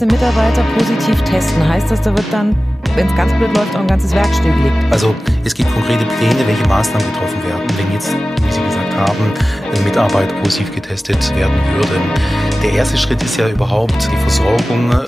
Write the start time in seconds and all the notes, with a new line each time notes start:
0.09 C#2 C#3 E3 B3 D#4, kick, closed hi-hat, crash
0.80 snare, closed hi-hat
1.13 G#1, kick
1.48 closed hi-hat
2.17 snare, closed hi-hat
2.52 B1
2.84 C#2 C#3 F#3 A#3 E4, kick, closed hi-hat
3.55 snare, closed hi-hat
3.89 C#2, kick
4.09 C#3 F#3 A#3 E4
4.24 closed hi-hat
4.93 snare, closed hi-hat
5.27 A#1, kick
5.60 B2 E3 G#3 D#4, kick, closed hi-hat
6.31 snare, closed hi-hat
6.65 kick
7.00 closed hi-hat
7.69 snare, closed hi-hat
8.00 C#3 F#3 A#3 D#4
8.37 C#3 F#3 A#3 D#4, kick, closed hi-hat
9.07 snare, closed hi-hat
9.40 kick
9.60 C#3 F#3 A#3 D#4
9.76 closed hi-hat
10.09 closed hi-hat
10.45 snare, closed hi-hat
11.12 C#2 C#3 E3 B3 D#4, kick, closed hi-hat
11.83 snare, closed hi-hat
12.16 G#1, kick
12.52 closed hi-hat
13.21 snare, closed hi-hat
13.55 B1
13.87 C#2 C#3 F#3 A#3 E4, kick, closed hi-hat
14.59 snare, closed hi-hat
14.92 C#2, kick